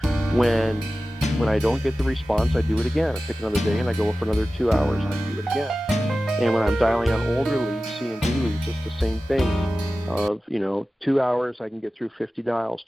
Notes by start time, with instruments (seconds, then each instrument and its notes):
0.03 fingered electric bass G1, grand piano D#3 A#3 D4, kick, ride
0.43 ride
0.81 ride
1.21 fingered electric bass D2, clean electric guitar C3 D#3 A#3 D4, snare, ride
1.60 ride
1.99 kick, ride
2.38 fingered electric bass D#2, kick, ride
2.77 ride
3.15 ride
3.54 fingered electric bass F2, clean electric guitar C3 D#3 A#3 D4, snare, ride
3.93 ride
4.33 kick, ride
4.71 fingered electric bass G2, grand piano D#3 A#3 D4, kick, ride
5.11 ride
5.47 grand piano F#5, ride
5.51 grand piano G5
5.70 grand piano F5
5.89 fingered electric bass G#2, clean electric guitar C3 D#3 A#3 D4, grand piano D#5, snare, ride
6.09 grand piano C5
6.27 grand piano D#5, ride
6.46 grand piano C5
6.67 grand piano A#4, kick, ride
6.87 grand piano G4
7.06 fingered electric bass A#2, grand piano A#4, kick, ride
7.45 grand piano D#4, ride
7.83 snare, ride
8.22 fingered electric bass D#2, clean electric guitar C3 D#3 A#3 D4, snare, ride
8.62 ride
9.00 kick, ride
9.38 fingered electric bass F2, clean electric guitar F3 G#3 D#4 G4, grand piano G3 G#3 D#4, kick, ride
9.78 ride
10.17 ride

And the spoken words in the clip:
When when I don't get the response, I do it again. I pick another day and I go for another two hours and I do it again. And when I'm dialing on older leads, C and D leads, it's the same thing. Of you know, two hours I can get through 50 dials.